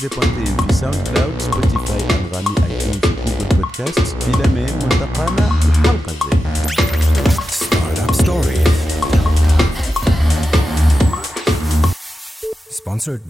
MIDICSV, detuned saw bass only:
0, 0, Header, 1, 2, 480
1, 0, Start_track
1, 0, Tempo, 468750
1, 1670, Time_signature, 4, 2, 24, 8
1, 12216, End_track
2, 0, Start_track
2, 0, Title_t, "Detuned saw bass"
2, 0, Program_c, 0, 39
2, 230, Note_on_c, 0, 35, 93
2, 341, Note_off_c, 0, 35, 0
2, 362, Note_on_c, 0, 35, 94
2, 581, Note_off_c, 0, 35, 0
2, 602, Note_on_c, 0, 30, 98
2, 1061, Note_off_c, 0, 30, 0
2, 1081, Note_on_c, 0, 35, 99
2, 1300, Note_off_c, 0, 35, 0
2, 1321, Note_on_c, 0, 35, 100
2, 1540, Note_off_c, 0, 35, 0
2, 1562, Note_on_c, 0, 30, 93
2, 1653, Note_off_c, 0, 30, 0
2, 1670, Note_on_c, 0, 35, 104
2, 1893, Note_off_c, 0, 35, 0
2, 1909, Note_on_c, 0, 35, 101
2, 2260, Note_off_c, 0, 35, 0
2, 2760, Note_on_c, 0, 35, 95
2, 2980, Note_off_c, 0, 35, 0
2, 3240, Note_on_c, 0, 35, 100
2, 3460, Note_off_c, 0, 35, 0
2, 3479, Note_on_c, 0, 30, 92
2, 3572, Note_off_c, 0, 30, 0
2, 4069, Note_on_c, 0, 35, 94
2, 4180, Note_off_c, 0, 35, 0
2, 4200, Note_on_c, 0, 35, 97
2, 4420, Note_off_c, 0, 35, 0
2, 4440, Note_on_c, 0, 35, 99
2, 4660, Note_off_c, 0, 35, 0
2, 4679, Note_on_c, 0, 35, 96
2, 5139, Note_off_c, 0, 35, 0
2, 5159, Note_on_c, 0, 35, 101
2, 5492, Note_off_c, 0, 35, 0
2, 5510, Note_on_c, 0, 39, 103
2, 5733, Note_off_c, 0, 39, 0
2, 5749, Note_on_c, 0, 39, 96
2, 6100, Note_off_c, 0, 39, 0
2, 6601, Note_on_c, 0, 39, 96
2, 6820, Note_off_c, 0, 39, 0
2, 7081, Note_on_c, 0, 39, 100
2, 7300, Note_off_c, 0, 39, 0
2, 7320, Note_on_c, 0, 37, 98
2, 7412, Note_off_c, 0, 37, 0
2, 7910, Note_on_c, 0, 39, 94
2, 8020, Note_off_c, 0, 39, 0
2, 8040, Note_on_c, 0, 39, 96
2, 8260, Note_off_c, 0, 39, 0
2, 8281, Note_on_c, 0, 37, 104
2, 8740, Note_off_c, 0, 37, 0
2, 8762, Note_on_c, 0, 39, 96
2, 8981, Note_off_c, 0, 39, 0
2, 9002, Note_on_c, 0, 39, 99
2, 9221, Note_off_c, 0, 39, 0
2, 9242, Note_on_c, 0, 37, 96
2, 9333, Note_off_c, 0, 37, 0
2, 9350, Note_on_c, 0, 39, 100
2, 9573, Note_off_c, 0, 39, 0
2, 9590, Note_on_c, 0, 39, 97
2, 9940, Note_off_c, 0, 39, 0
2, 10439, Note_on_c, 0, 39, 97
2, 10659, Note_off_c, 0, 39, 0
2, 10921, Note_on_c, 0, 39, 100
2, 11140, Note_off_c, 0, 39, 0
2, 11162, Note_on_c, 0, 37, 95
2, 11253, Note_off_c, 0, 37, 0
2, 11750, Note_on_c, 0, 39, 97
2, 11860, Note_off_c, 0, 39, 0
2, 11881, Note_on_c, 0, 39, 94
2, 12100, Note_off_c, 0, 39, 0
2, 12122, Note_on_c, 0, 41, 101
2, 12216, Note_off_c, 0, 41, 0
2, 12216, End_track
0, 0, End_of_file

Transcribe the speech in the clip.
دي بوانتين في SoundCloud Spotify أنغامي iTunes و Google Podcast في الأمان ملتقانا الحلقة الجاية. Startup Story. Sponsored